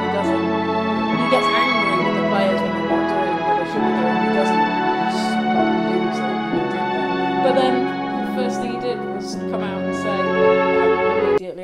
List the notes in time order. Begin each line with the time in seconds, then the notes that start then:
Already playing: F#1 F#2 C#3 D3 A3 E4 F#4 A4 C#5 E5 F#5 B5
0.02 A4
0.24 A3 C#4 E4 C#5 E5 A5
0.46 A4
0.68 A3 E4
0.91 A3
1.12 E1 E2 E3 G#3 E4 G#4 E5 C#6
1.35 G#3
1.56 E4
1.78 E5
2.00 F#3 G#3 E4 G#4 B4 B5
2.21 E5
2.44 E3 E6
2.66 E5
2.88 E4 F#4 G#4 E5 G#5 E6
3.10 E5
3.32 E4
3.54 G#3
3.76 D2 D3 F#3 A4 F#5 A5
3.98 D4
4.20 F#3 A3
4.42 E4
4.66 F#3 A3 E4 F#4 E5
4.88 F#4
5.11 F#4 E5 F#5
5.34 F#4
5.58 E4 A4 E5
5.81 F#4
6.05 E4 G#4
6.28 F#3
6.52 C#2 C#3 F#3 F#4 F#5 A5
6.75 C#4
7.00 F#3
7.23 F#4
7.46 F#3 C#5 G#5
7.69 F#4
7.93 F#5
8.16 F#4
8.40 F#4 C#5 F#5
8.63 F#4
8.86 F#3
9.10 C#4
9.33 F#1 F#2 F#3 C#4 F#4 C#5
9.57 C#3
9.64 C#3
9.81 F#3
9.95 F#3
10.03 F#4
10.27 F#4 A4
10.49 F#4
10.58 C#5
10.72 F#5
10.89 F#4
10.95 F#4
11.19 G#4 B4 C#5 F#5